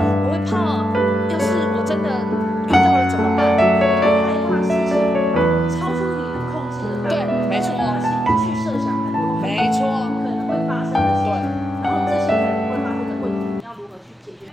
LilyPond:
<<
  \new Staff \with { instrumentName = "Grand piano" } { \time 6/8 \key a \major \tempo 4. = 44 e''4 b'8 cis''8 r4 | fis''8. d''16 e''16 cis''16 d''8. e''16 d''16 cis''16 | b'4. r16 d''16 e''16 fis''16 gis''16 a''16 | b''4 a''8 fis''4 e''8 |
g''4 fis''16 d''16 e''4. | }
  \new Staff \with { instrumentName = "Grand piano" } { \clef bass \time 6/8 \key a \major g,8 a8 g8 a8 g8 a8 | fis,8 a8 fis8 a8 fis8 a8 | e,8 b8 b,8 gis8 b8 b,8 | a,8 cis'8 e8 a8 cis'8 e8 |
g,8 cis'8 g8 a8 cis'8 g8 | }
>>